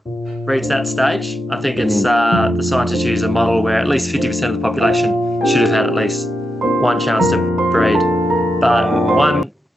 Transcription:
\new Staff \with { instrumentName = "Grand piano" } { \time 4/4 \key bes \major \tempo 4 = 51 << { r1 | <f' f''>8 <g' g''>4 <c'' c'''>8 \tuplet 3/2 { <bes' bes''>8 <c'' c'''>8 <a' a''>8 <bes' bes''>8 <d'' d'''>8 <c'' c'''>8 } | } \\ { bes,8 <a d' f' c''>4 <a d' f' c''>8 f,8 <a d' f' c''>4 <a d' f' c''>8 | bes,8 <bes c' d' f'>4 <bes c' d' f'>8 f,8 <bes c' d' f'>4 <bes c' d' f'>8 | } >> }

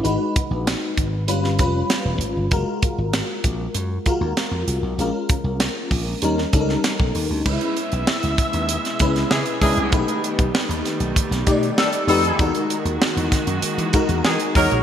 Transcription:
<<
  \new Staff \with { instrumentName = "FM electric piano" } { \time 4/4 \key cis \dorian \tempo 4 = 97 <gis dis' fis' b'>2 <g cis' f' b'>8 <g cis' f' b'>4. | <gis eis' fis' ais'>2 r8 <gis eis' fis' ais'>4. | <gis cis' eis' ais'>2 <g cis' dis' ais'>8 <g cis' dis' a' ais'>4. | <gis cis' dis' e' b'>2 r8 <gis cis' e' b'>4 <gis cis' e' b'>8 |
<a dis' g' b'>2 r8 <a dis' g' d''>4 <a dis' g' b'>8 | <gis dis' fis' ais'>2 r8 <gis dis' fis' ais'>4 <gis dis' fis' cis''>8 | }
  \new Staff \with { instrumentName = "Horn section" } { \time 4/4 \key cis \dorian r1 | r1 | r1 | r2. <e cis' gis'>16 r16 <dis d' gis'>8~ |
<dis d' gis'>16 r2 r8. <dis d' a'>16 r16 <dis' fis' a'>8~ | <dis' fis' a'>16 r2 r8. <dis b gis'>16 r16 <fis dis' ais'>8 | }
  \new Staff \with { instrumentName = "String section" } { \clef bass \time 4/4 \key cis \dorian << { r1 | r1 | r1 | <b, gis e''>1 |
<dis g a>1 | <dis gis fis'>1 | } \\ { r1 | r1 | r1 | b1~ |
b1 | ais1 | } >> }
  \new Staff \with { instrumentName = "Slap bass" } { \clef bass \time 4/4 \key cis \dorian gis,,16 r8 ais,,8 r16 gis,,8 g,,8 f,,8 r16 e,,16 gis,,16 g,,16 | fis,,16 r8 gis,,8 r16 ais,,8 fis,8 r16 dis,16 r16 eis,16 bis,,16 b,,16 | ais,,16 r8 bis,,8 r16 ais,,8 dis,8 cis,8 r16 b,,16 dis,16 d,16 | cis,16 r8 b,,16 r16 cis,16 r16 dis,8 r16 cis,8 cis16 r16 cis,16 bis,,16 |
b,,16 r8 b,,16 r16 dis,16 r16 b,,16 r16 b,,16 r4 eis,8 | e,16 r8 dis,16 r16 e,16 r16 fis,16 r16 e16 r16 e,16 e16 r16 e,16 ais,,16 | }
  \new DrumStaff \with { instrumentName = "Drums" } \drummode { \time 4/4 hh8 <hh bd>8 <hh sn>8 <hh bd>8 hh16 sn16 <hh bd>8 <hh sn>8 hh8 | <hh bd>8 <hh bd>8 <hh sn>8 <hh bd>8 hh8 <hh bd>8 <hh sn>8 hh8 | hh8 <hh bd>8 <hh sn>8 <hho bd>8 hh16 sn16 <hh bd>16 sn16 <hh sn>16 bd16 hho8 | <cymc bd>16 hh16 hh16 hh16 sn16 hh16 <hh bd>16 hh16 hh16 <hh sn>16 <hh bd>16 <hh sn>16 sn16 hh16 <hho bd>16 hh16 |
<hh bd>16 hh16 hh16 <hh bd>16 sn16 hh16 <hh sn>16 hh16 <hh bd>16 <hh sn>16 <hh bd>16 hh16 sn16 hh16 hho16 hh16 | <hh bd>16 hh16 hh16 hh16 sn16 hh16 <hh bd sn>16 hh16 hh16 hh16 <hh bd>16 hh16 sn16 hh16 <hho bd>16 hh16 | }
>>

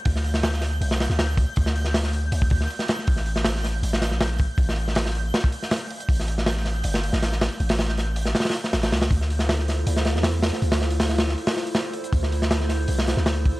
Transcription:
<<
  \new Staff \with { instrumentName = "Synth texture" } { \time 4/4 \key d \minor \tempo 4 = 159 g'''1~ | g'''1~ | g'''1~ | g'''1~ |
g'''1~ | g'''1 | r1 | r1 |
r1 | }
  \new Staff \with { instrumentName = "Ambient pad" } { \time 4/4 \key d \minor r1 | r1 | r1 | r1 |
r1 | r1 | <e' f' a' c''>2~ <e' f' a' c''>8 r4. | <e' f' a' c''>2~ <e' f' a' c''>8 r4. |
<e' f' a' c''>2~ <e' f' a' c''>8 r4. | }
  \new Staff \with { instrumentName = "808-style bass" } { \clef bass \time 4/4 \key d \minor d,2 c,8. d,4 r16 | d,2 d,8 d,8 r4 | a,,2 a,,8. bes,,4 r16 | a,,2 r2 |
a,,2 g,,8. a,,4 r16 | a,,2 r4 a,,8 cis,8 | d,2 d,8. e,4 r16 | d,2 r2 |
d,2 c,8. d,4 r16 | }
  \new DrumStaff \with { instrumentName = "Drums" } \drummode { \time 4/4 <hho bd>16 sn16 hho16 sn16 <hho sn>16 sn16 <hho sn>8 hho16 sn16 <hho sn>16 sn16 <hho sn>8 <hho bd>8 | <hho bd>16 sn16 hho16 sn16 <hho sn>16 sn16 hho8 hho16 bd16 <hho bd>16 sn16 hho16 sn16 <hho sn>16 sn16 | <hho bd>16 sn16 hho16 sn16 <hho sn>16 sn16 <hho sn>8 hho16 sn16 <hho sn>16 sn16 <hho sn>8 <hho bd>8 | <hho bd>16 sn16 hho16 sn16 <hho sn>16 sn16 hho8 <hho sn>16 bd16 hho16 sn16 <hho sn>8 hho16 hh16 |
<hho bd>16 sn16 hho16 sn16 <hho sn>16 sn16 <hho sn>8 hho16 sn16 hho16 sn16 <hho sn>16 sn16 <hho sn>8 | hho16 <hho sn>16 <hho sn>16 sn16 <hho sn>8 hho16 sn16 <hho sn>32 <hho sn>32 <hho sn>32 <hho sn>32 hho16 sn16 <hho sn>16 <hho sn>16 <hho sn>16 <hho sn>16 | <hho bd>16 sn16 hho16 sn16 <hho sn>16 sn16 <hho sn>8 hho16 sn16 <hho sn>16 sn16 <hho sn>8 <hho sn>16 sn16 | hho16 <hho sn>16 sn16 hho16 <hho sn>16 sn16 <hho sn>16 sn16 hho16 <hho sn>16 sn16 hho16 <hho sn>8 hho16 hh16 |
<hho bd>16 sn16 hho16 sn16 <hho sn>16 sn16 <hho sn>8 hho16 sn16 <hho sn>16 sn16 <hho sn>8 <hho bd>8 | }
>>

